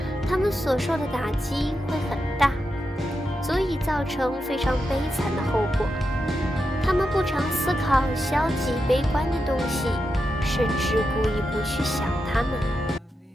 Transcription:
Already playing: picked electric bass F1, clean electric guitar D#3 G#3 C4 F4, ambient pad D#4 C5 D#5 G#5
0.23 picked electric bass G1, clean electric guitar F3, ambient pad D4 A#4 F5 G5, kick, floor tom
0.50 picked electric bass G1, clean electric guitar A#3
0.78 picked electric bass G1, clean electric guitar D4, snare
1.06 picked electric bass G1, clean electric guitar F4, floor tom
1.34 picked electric bass G1, clean electric guitar A#3, kick
1.61 picked electric bass G1, clean electric guitar D4, kick
1.88 picked electric bass G1, clean electric guitar F4, snare
2.02 floor tom
2.16 picked electric bass F1, clean electric guitar A#3, floor tom
2.43 picked electric bass G1, clean electric guitar F3, kick, floor tom
2.70 picked electric bass G1, clean electric guitar A#3
2.98 picked electric bass G1, clean electric guitar D4, snare
3.25 picked electric bass G1, clean electric guitar F4, floor tom
3.53 picked electric bass G1, clean electric guitar A#3, kick
3.81 picked electric bass G1, clean electric guitar D4, kick
3.95 floor tom
4.08 clean electric guitar F4
4.35 clean electric guitar A#3
4.63 picked electric bass F1, clean electric guitar D#3 F4, ambient pad D#4 C5 F5 G#5, kick, floor tom, crash, tambourine
4.90 picked electric bass F1, clean electric guitar G#3, tambourine
5.18 picked electric bass F1, clean electric guitar C4, synth texture D#4, melodica G#4, snare, tambourine
5.45 picked electric bass G#1, clean electric guitar F4, melodica A#4, floor tom
5.73 picked electric bass F1, clean electric guitar G#3, melodica C5, kick, tambourine
6.01 picked electric bass F1, clean electric guitar C4, kick, tambourine
6.14 floor tom
6.28 picked electric bass F1, clean electric guitar G#3, synth texture F4, snare, tambourine
6.42 floor tom
6.56 picked electric bass G1, clean electric guitar C4, melodica D5, floor tom, tambourine
6.84 picked electric bass F1, clean electric guitar D#3 F4, melodica D#5, ambient pad F5, kick, floor tom, tambourine
7.11 picked electric bass F1, clean electric guitar G#3, tambourine
7.38 picked electric bass F1, clean electric guitar C4, melodica D5, snare, tambourine
7.66 picked electric bass G#1, clean electric guitar F4, floor tom
7.94 picked electric bass F1, clean electric guitar G#3, melodica C5, kick, tambourine
8.21 picked electric bass F1, clean electric guitar C4, tambourine
8.35 floor tom
8.48 picked electric bass F1, clean electric guitar G#3, synth texture C5, snare, tambourine
8.63 floor tom
8.76 picked electric bass C2, clean electric guitar C4, floor tom, tambourine
9.04 picked electric bass D2, ambient pad D3 C5 F5, clean electric guitar G#3 F4, kick, floor tom, tambourine
9.31 picked electric bass D2, clean electric guitar G#3, tambourine
9.59 picked electric bass D2, clean electric guitar C4, melodica A#4, snare, tambourine
9.86 picked electric bass F2, clean electric guitar F4, floor tom
10.14 picked electric bass D2, clean electric guitar G#3, synth texture D5, melodica D5, kick, tambourine
10.42 picked electric bass D2, clean electric guitar C4, kick, tambourine
10.56 floor tom
10.68 picked electric bass D2, clean electric guitar G#3, synth texture C5, snare, tambourine
10.83 floor tom
10.96 picked electric bass C2, clean electric guitar C4, floor tom, tambourine
11.24 picked electric bass D2, clean electric guitar G#3 F4, melodica F5, synth texture D6, kick, floor tom, tambourine
11.52 picked electric bass D2, clean electric guitar G#3, tambourine
11.79 picked electric bass D2, clean electric guitar C4, synth texture A#4, melodica D#5, snare, tambourine
12.07 picked electric bass F2, clean electric guitar F4, floor tom
12.34 picked electric bass D2, clean electric guitar G#3, melodica D5, kick, tambourine
12.62 picked electric bass D2, clean electric guitar C4, kick, tambourine
12.89 picked electric bass D2, clean electric guitar G#3, snare, tambourine

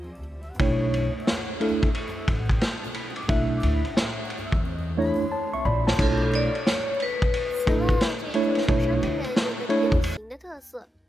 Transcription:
0.59 upright bass B1, tine electric piano A3 D4 E4 C#5, kick, ride
0.94 ride
1.27 snare, hi-hat pedal, ride
1.60 tine electric piano A3 D4 E4 A4, ride
1.83 kick, ride
1.95 ride
2.28 upright bass A1, kick, ride
2.49 kick, ride
2.61 snare, hi-hat pedal, ride
2.94 ride
3.16 ride
3.29 upright bass B1, tine electric piano A3 D4 E4 E5, kick, ride
3.63 upright bass D2, ride
3.85 ride
3.97 snare, hi-hat pedal, ride
4.30 ride
4.52 upright bass E2, kick
4.98 tine electric piano A3 D4 E4 C#5
5.32 tine electric piano C#5 A5
5.53 tine electric piano E5 C#6
5.65 upright bass A#1, tine electric piano D5 B5
5.87 tine electric piano C#5 A5, snare
5.98 upright bass B1, tine electric piano A3 D4 E4 C#5, vibraphone A4, kick, crash
6.33 vibraphone D5, ride
6.55 ride
6.67 vibraphone C#5, snare, hi-hat pedal, ride
7.00 vibraphone B4, ride
7.22 kick, ride
7.34 ride
7.67 upright bass A1, tine electric piano A3 D4 E4 A4, kick, ride
7.89 kick, ride
8.01 snare, hi-hat pedal, ride
8.34 tine electric piano A3 D4 E4 C#5, ride
8.55 snare, ride
8.68 upright bass B1, tine electric piano A3 D4 E4 C#5, kick, ride
9.03 upright bass D2, ride
9.24 ride
9.36 snare, hi-hat pedal, ride
9.69 tine electric piano A3 D4 E4 C#5, ride
9.92 upright bass E2, kick
10.04 ride

